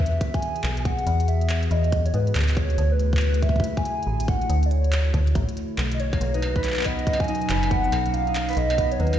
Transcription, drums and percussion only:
0.00 kick medium
0.06 closed hi-hat medium
0.21 kick loud
0.21 closed hi-hat medium
0.34 kick loud
0.34 closed hi-hat medium
0.42 closed hi-hat medium
0.56 closed hi-hat soft
0.64 clap loud
0.77 closed hi-hat medium
0.85 kick loud
0.85 closed hi-hat medium
0.99 closed hi-hat soft
1.07 closed hi-hat loud
1.20 closed hi-hat medium
1.28 closed hi-hat medium
1.41 closed hi-hat soft
1.50 clap loud
1.50 closed hi-hat medium
1.63 closed hi-hat medium
1.71 closed hi-hat medium
1.84 closed hi-hat soft
1.92 kick loud
1.92 closed hi-hat medium
2.06 closed hi-hat medium
2.14 closed hi-hat medium
2.27 closed hi-hat soft
2.35 clap loud
2.35 closed hi-hat medium
2.40 clap medium
2.42 clap medium
2.48 clap medium
2.48 closed hi-hat medium
2.54 kick loud
2.54 clap soft
2.54 closed hi-hat medium
2.70 closed hi-hat soft
2.78 closed hi-hat loud
3.00 closed hi-hat medium
3.13 kick medium
3.13 closed hi-hat soft
3.17 clap loud
3.21 closed hi-hat medium
3.34 closed hi-hat medium
3.42 kick medium
3.42 closed hi-hat medium
3.49 kick medium
3.56 kick medium
3.56 closed hi-hat soft
3.60 kick loud
3.64 closed hi-hat medium
3.77 kick loud
3.77 closed hi-hat medium
3.85 closed hi-hat medium
4.03 closed hi-hat soft
4.20 closed hi-hat medium
4.28 kick loud
4.28 closed hi-hat soft
4.41 closed hi-hat soft
4.50 closed hi-hat medium
4.63 closed hi-hat medium
4.71 closed hi-hat soft
4.84 closed hi-hat soft
4.93 clap loud
4.93 closed hi-hat medium
5.14 kick medium
5.14 closed hi-hat medium
5.27 closed hi-hat soft
5.35 kick loud
5.35 closed hi-hat medium
5.49 closed hi-hat medium
5.57 closed hi-hat soft
5.78 clap loud
5.92 closed hi-hat medium
6.00 closed hi-hat soft
6.13 kick loud
6.13 closed hi-hat soft
6.13 struck metal soft
6.21 closed hi-hat medium
6.34 closed hi-hat soft
6.42 closed hi-hat soft
6.42 struck metal medium
6.56 kick medium
6.56 closed hi-hat soft
6.64 clap medium
6.64 closed hi-hat medium
6.67 clap medium
6.71 clap medium
6.74 clap medium
6.77 clap medium
6.79 clap medium
6.81 clap loud
6.83 kick medium
6.83 clap loud
6.83 closed hi-hat soft
6.83 struck metal soft
6.99 closed hi-hat soft
7.07 kick loud
7.07 closed hi-hat medium
7.13 struck metal medium
7.20 kick loud
7.20 closed hi-hat soft
7.24 closed hi-hat soft
7.28 closed hi-hat medium
7.35 closed hi-hat soft
7.42 closed hi-hat soft
7.50 clap loud
7.50 closed hi-hat medium
7.63 closed hi-hat soft
7.63 struck metal soft
7.71 kick loud
7.71 closed hi-hat soft
7.84 closed hi-hat soft
7.92 closed hi-hat medium
7.92 struck metal medium
8.06 closed hi-hat soft
8.14 closed hi-hat soft
8.27 closed hi-hat soft
8.35 clap loud
8.35 closed hi-hat medium
8.35 struck metal medium
8.49 closed hi-hat soft
8.51 closed hi-hat soft
8.53 closed hi-hat soft
8.55 closed hi-hat soft
8.57 closed hi-hat soft
8.70 closed hi-hat soft
8.70 struck metal medium
8.78 kick loud
8.78 closed hi-hat medium
8.92 closed hi-hat medium
9.00 closed hi-hat soft
9.07 closed hi-hat soft
9.13 closed hi-hat soft
9.13 struck metal medium

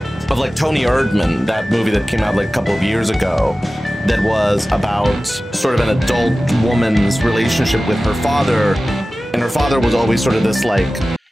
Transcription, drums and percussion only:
0.05 open hi-hat soft
0.28 kick loud
0.28 open hi-hat medium
0.53 open hi-hat soft
0.77 snare loud
0.77 open hi-hat medium
0.88 kick loud
1.00 open hi-hat soft
1.23 kick loud
1.23 open hi-hat medium
1.47 open hi-hat soft
1.71 snare loud
1.71 open hi-hat medium
1.95 kick loud
1.95 open hi-hat medium
2.18 kick loud
2.18 open hi-hat medium
2.43 open hi-hat soft
2.67 snare loud
2.67 open hi-hat medium
2.91 open hi-hat soft
3.14 kick medium
3.14 open hi-hat medium
3.38 kick loud
3.38 open hi-hat medium
3.63 snare loud
3.63 open hi-hat medium
3.86 open hi-hat medium
4.10 kick loud
4.10 open hi-hat medium
4.34 open hi-hat soft
4.58 snare loud
4.58 open hi-hat medium
4.70 kick medium
4.82 open hi-hat soft
5.06 kick loud
5.06 open hi-hat medium
5.30 open hi-hat soft
5.54 snare medium
5.54 open hi-hat medium
5.78 kick loud
5.78 open hi-hat soft
6.02 kick loud
6.02 open hi-hat medium
6.25 open hi-hat soft
6.50 snare loud
6.50 open hi-hat medium
6.74 open hi-hat soft
6.97 kick loud
6.97 open hi-hat medium
7.21 kick loud
7.21 open hi-hat soft
7.44 snare medium
7.44 open hi-hat medium
7.69 kick medium
7.69 open hi-hat soft
7.93 open hi-hat medium
8.04 kick loud
8.17 open hi-hat soft
8.41 snare loud
8.41 open hi-hat medium
8.65 open hi-hat soft
8.76 kick medium
8.88 kick medium
8.88 open hi-hat medium
9.13 open hi-hat soft
9.36 snare loud
9.36 open hi-hat medium
9.59 kick loud
9.59 open hi-hat soft
9.83 kick loud
9.83 open hi-hat medium
10.07 open hi-hat medium
10.30 snare loud
10.30 open hi-hat medium
10.55 open hi-hat soft
10.78 kick loud
10.78 open hi-hat medium
11.02 kick loud
11.02 open hi-hat medium

